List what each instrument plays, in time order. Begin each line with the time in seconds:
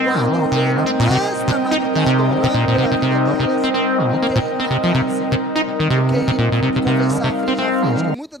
Already playing: ambient pad G3 C4 D#4 A#4, acid bass C4, analog synth pad C4 A#4 D#5 G5
0.14 acid bass A#2
0.28 acid bass F3
0.38 acid bass D3
0.52 acid bass C3
0.76 acid bass D#3
0.86 acid bass C4
1.00 acid bass A#2
1.10 acid bass C3, ambient pad C5
1.48 acid bass C3
1.71 acid bass D#4
1.95 acid bass D#3
2.06 acid bass C3
2.30 acid bass D3
2.44 acid bass C3
2.54 acid bass A#2
2.68 acid bass A#2
2.78 acid bass C3
2.92 acid bass C3
3.02 acid bass C3
3.26 acid bass D3
3.40 acid bass C3
3.64 acid bass C4
3.74 acid bass C4
3.98 acid bass A#2
4.12 acid bass F3
4.22 acid bass A#3
4.36 acid bass A#2
4.60 acid bass C4
4.70 acid bass C3
4.83 acid bass F3
4.94 acid bass C3, ambient pad A#4
5.32 acid bass C3
5.56 acid bass D#4
5.80 acid bass D#3
5.90 acid bass C3
6.14 acid bass D3
6.28 acid bass C3
6.38 acid bass A#2
6.52 acid bass A#2
6.62 acid bass C3
6.72 acid bass C3, analog synth pad F5
6.86 acid bass C3
7.10 acid bass D3
7.24 acid bass C3
7.48 acid bass C4
7.58 acid bass C4
7.82 acid bass A#2
7.96 acid bass F3
8.06 acid bass D3